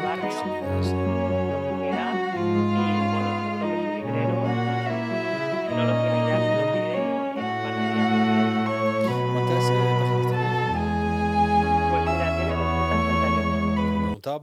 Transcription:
0.00 0.24 F#3 medium
0.00 0.25 F#4 medium
0.00 0.23 F#5 medium
0.22 0.47 B3 medium
0.22 0.63 D#4 medium
0.22 0.63 D#5 medium
0.45 0.65 F#3 soft
0.63 1.36 F#2 medium
0.63 0.87 C#3 medium
0.63 1.94 C#4 medium
0.63 1.93 C#5 medium
0.85 1.07 F#3 medium
1.06 1.30 A#3 medium
1.28 1.51 F#3 medium
1.50 1.72 C#3 medium
1.70 1.94 F#3 medium
1.91 2.15 A#3 medium
1.91 2.38 F#4 medium
1.91 2.34 F#5 medium
2.13 2.33 F#3 medium
2.32 3.05 G#2 medium
2.32 2.57 F3 medium
2.32 3.63 F5 medium
2.36 3.65 F4 medium
2.55 2.79 G#3 medium
2.77 3.00 B3 medium
2.99 3.22 C#4 medium
3.20 3.43 B3 medium
3.41 3.65 G#3 medium
3.61 3.86 F3 medium
3.61 4.04 D#4 medium
3.61 4.01 D#5 medium
3.85 4.05 G#3 medium
4.02 4.74 A#2 medium
4.02 4.29 C#3 medium
4.02 4.46 C#5 medium
4.06 4.49 C#4 medium
4.27 4.48 F#3 medium
4.45 4.69 A#3 medium
4.45 4.91 F#4 medium
4.45 4.88 F#5 medium
4.68 4.92 C#4 medium
4.87 5.13 A#3 medium
4.87 5.74 E4 medium
4.87 5.68 E5 loud
5.11 5.34 F#3 medium
5.32 5.54 C#3 medium
5.52 5.71 F#3 medium
5.69 6.37 A#2 medium
5.69 5.93 A#3 medium
5.69 6.95 D#4 medium
5.69 6.96 D#5 loud
5.91 6.14 C#4 medium
6.12 6.34 A#3 medium
6.32 6.54 F#3 medium
6.53 6.76 C#3 medium
6.74 6.99 F#3 medium
6.94 7.20 A#3 medium
6.94 7.39 C#4 medium
6.94 7.38 C#5 medium
7.19 7.39 C#4 medium
7.38 9.10 A2 medium
7.38 9.03 A3 medium
7.38 8.64 F#4 medium
7.38 8.68 F#5 loud
8.66 9.12 C#5 medium
8.66 9.09 C#6 medium
9.07 10.74 B2 medium
9.07 10.72 F#3 medium
9.07 10.33 B5 medium
9.11 10.36 B4 medium
10.34 10.76 A4 medium
10.34 10.78 A5 medium
10.75 14.14 E2 medium
10.75 11.64 G#3 medium
10.75 12.09 G#4 medium
10.75 12.08 G#5 loud
11.62 12.51 C#4 medium
12.07 12.52 E5 medium
12.07 12.51 E6 medium
12.49 12.95 B3 medium
12.49 13.80 C#5 medium
12.49 13.78 C#6 loud
12.93 13.36 A3 medium
13.35 14.14 G#3 medium
13.77 14.14 B4 medium
13.77 14.14 B5 medium

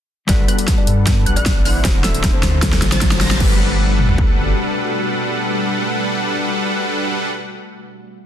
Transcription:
0.27 0.47 G1 medium
0.27 1.80 G3 medium
0.27 0.46 G3 medium
0.27 3.37 A3 medium
0.27 0.46 D4 medium
0.27 0.40 D4 medium
0.27 1.81 F#4 medium
0.27 0.46 A4 medium
0.27 1.81 A4 medium
0.27 0.46 B4 medium
0.27 0.40 D5 medium
0.27 0.46 F#5 medium
0.27 0.46 F#6 medium
0.27 kick medium
0.27 snare soft
0.27 closed hi-hat medium
0.27 riser medium
0.31 1.82 B4 loud
0.48 1.24 G3 medium
0.48 0.65 B3 medium
0.48 1.24 D4 medium
0.48 1.24 A4 medium
0.48 1.24 B4 medium
0.48 0.65 B4 medium
0.48 1.24 F#5 medium
0.48 1.24 F#6 medium
0.48 closed hi-hat medium
0.59 closed hi-hat medium
0.68 kick medium
0.68 snare soft
0.68 closed hi-hat medium
0.78 0.94 D4 medium
0.78 0.94 D5 medium
0.87 1.25 G2 loud
0.87 closed hi-hat medium
1.07 1.23 B3 medium
1.07 1.23 B4 medium
1.07 kick medium
1.07 snare medium
1.07 closed hi-hat medium
1.26 1.36 B1 medium
1.26 1.34 G3 medium
1.26 1.34 D4 medium
1.26 1.34 A4 medium
1.26 1.34 B4 medium
1.26 1.34 F#5 medium
1.26 1.34 F#6 medium
1.26 closed hi-hat medium
1.36 1.84 A1 medium
1.36 1.63 G3 medium
1.36 1.77 D4 medium
1.36 1.63 D4 medium
1.36 1.63 A4 medium
1.36 1.63 B4 medium
1.36 1.77 D5 medium
1.36 1.63 F#5 medium
1.36 1.63 F#6 medium
1.36 closed hi-hat medium
1.46 kick medium
1.46 snare medium
1.46 closed hi-hat medium
1.65 2.02 D3 medium
1.65 2.02 D4 medium
1.65 2.02 E4 medium
1.65 2.02 C5 medium
1.65 2.02 F#5 medium
1.65 2.02 F#6 medium
1.65 open hi-hat medium
1.83 2.33 D1 medium
1.83 2.38 D3 medium
1.83 1.96 C4 medium
1.83 2.39 D4 medium
1.83 2.40 F#4 medium
1.83 1.96 C5 medium
1.83 2.40 C5 medium
1.83 kick loud
1.83 snare medium
1.83 closed hi-hat medium
2.04 2.42 D3 medium
2.04 2.20 A3 medium
2.04 2.42 D4 medium
2.04 2.42 E4 medium
2.04 2.20 A4 medium
2.04 2.42 C5 medium
2.04 2.42 E5 medium
2.04 2.42 E6 medium
2.04 snare medium
2.04 closed hi-hat medium
2.15 closed hi-hat medium
2.24 kick medium
2.24 snare medium
2.24 closed hi-hat medium
2.33 2.50 C4 medium
2.33 2.49 C5 medium
2.41 2.81 D2 loud
2.41 3.36 D3 medium
2.41 3.36 A3 medium
2.41 3.37 F4 medium
2.41 3.38 C5 medium
2.41 snare medium
2.41 closed hi-hat medium
2.63 2.79 A3 medium
2.63 2.79 A4 loud
2.63 kick loud
2.63 snare medium
2.63 closed hi-hat medium
2.73 snare medium
2.82 3.39 A1 medium
2.82 snare medium
2.82 closed hi-hat medium
2.92 3.19 D3 medium
2.92 3.33 C4 medium
2.92 3.19 D4 medium
2.92 3.19 F4 medium
2.92 3.33 C5 loud
2.92 3.19 C5 medium
2.92 3.19 A5 medium
2.92 3.19 A6 loud
2.92 snare medium
2.92 closed hi-hat medium
3.01 kick medium
3.01 snare loud
3.01 closed hi-hat medium
3.12 snare medium
3.21 3.29 D3 medium
3.21 3.29 D4 medium
3.21 3.29 F4 medium
3.21 3.29 C5 medium
3.21 3.29 A#5 medium
3.21 3.29 A#6 medium
3.21 snare loud
3.21 open hi-hat medium
3.31 3.38 D3 medium
3.31 3.38 D4 medium
3.31 3.38 F4 medium
3.31 3.38 C5 medium
3.31 3.38 A5 medium
3.31 3.38 A6 medium
3.31 snare loud
3.38 4.53 G1 medium
3.38 7.28 B2 medium
3.38 7.35 G3 medium
3.38 7.28 G3 medium
3.38 7.28 A3 medium
3.38 7.28 D4 medium
3.38 3.41 F#4 medium
3.38 7.28 F#4 medium
3.38 7.28 A4 medium
3.38 7.38 B4 medium
3.38 7.28 B4 medium
3.38 7.28 F#5 medium
3.38 7.38 F#6 loud
3.38 kick loud
3.38 crash medium
3.42 7.39 A4 medium
3.42 7.41 B4 medium
3.99 mid tom medium
4.09 floor tom medium
4.18 kick medium

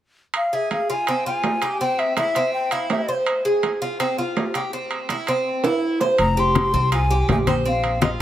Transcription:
0.34 0.56 F5 medium
0.34 high timbale medium
0.53 0.88 G#4 medium
0.53 0.72 E5 medium
0.71 0.89 F5 medium
0.71 high timbale medium
0.71 low timbale soft
0.90 1.07 F4 medium
0.90 1.24 G#5 medium
1.07 1.26 C4 medium
1.07 high timbale medium
1.26 1.61 F4 medium
1.26 1.77 G#5 medium
1.44 high timbale medium
1.44 low timbale medium
1.62 1.80 G4 medium
1.62 high timbale medium
1.81 2.16 C4 medium
1.81 2.01 G5 medium
1.99 2.16 E5 medium
1.99 high timbale medium
2.17 2.35 E4 medium
2.17 2.51 E5 medium
2.17 high timbale medium
2.17 low timbale medium
2.35 2.71 C4 medium
2.35 high timbale medium
2.53 2.74 G5 medium
2.71 3.07 E4 medium
2.71 2.90 F5 medium
2.71 high timbale medium
2.90 3.16 E5 medium
2.90 high timbale medium
2.90 low timbale medium
3.08 3.44 C5 medium
3.26 high timbale medium
3.45 3.80 G#4 medium
3.63 high timbale medium
3.63 low timbale medium
3.82 3.99 F4 medium
4.00 4.18 C4 medium
4.00 high timbale medium
4.18 4.54 F4 medium
4.37 high timbale medium
4.37 low timbale medium
4.54 4.73 G4 medium
4.54 high timbale medium
4.73 5.09 C4 medium
4.91 high timbale medium
5.09 5.27 E4 medium
5.09 high timbale medium
5.09 low timbale soft
5.27 5.64 C4 medium
5.27 high timbale medium
5.64 6.00 E4 medium
5.64 high timbale medium
6.01 6.19 C5 medium
6.01 low timbale medium
6.18 6.70 F1 medium
6.18 6.41 A#5 loud
6.18 high conga soft
6.18 high timbale medium
6.37 6.73 G4 medium
6.37 6.93 C6 loud
6.37 high conga soft
6.55 high conga medium
6.55 high timbale medium
6.55 low timbale medium
6.73 7.25 C2 medium
6.73 6.92 C4 medium
6.73 high conga soft
6.92 7.10 F4 medium
6.92 7.27 G#5 medium
6.92 high conga soft
6.92 high timbale medium
7.10 7.46 G4 medium
7.10 high conga soft
7.28 8.14 A#1 medium
7.28 7.38 G#5 medium
7.28 high conga medium
7.28 high timbale medium
7.28 low timbale medium
7.47 7.65 C5 medium
7.47 7.55 G5 medium
7.47 high conga medium
7.47 high timbale medium
7.65 8.01 C4 medium
7.65 8.01 F5 medium
7.65 high conga soft
7.84 high conga soft
7.84 high timbale medium
8.02 8.19 F4 medium
8.02 8.10 D#5 medium
8.02 high conga medium
8.02 high timbale medium
8.02 low timbale medium

